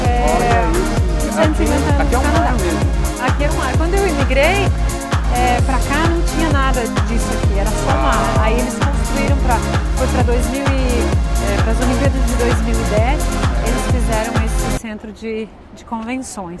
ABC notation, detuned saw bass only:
X:1
M:4/4
L:1/16
Q:1/4=130
K:Fm
V:1 name="Detuned saw bass" clef=bass
E,,,3 E,,,3 E,,,3 E,,, z3 E,, E,,2 | D,,3 D,,3 D,,3 D,, z3 D,, D,,2 | B,,,3 B,,,3 B,,,3 B,,, z3 B,,, B,,,2 | F,,,3 F,,,3 F,,,3 F,,, z3 F,,, F,,,2 |
E,,,3 E,,,3 E,,,3 E,,, z3 E,, E,,,2 | D,,3 D,,3 D,,3 D,, z3 D,, D,,2 | B,,,3 B,,,3 B,,,3 B,,,2 B,,,2 B,,,3 | F,,,3 F,,,3 F,,,3 F,,, z3 F,,, F,,,2 |]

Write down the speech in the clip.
É, Olha esse lugar. 150 aqui, aqui é o Canadá. mar mesmo. Aqui era o mar. Quando eu imigrei, é, para cá não tinha nada disso aqui, era só Uau. mar. Aí eles construíram para foi para 2000 e é, para as Olimpíadas de 2010, certo. eles fizeram esse centro de, de convenções.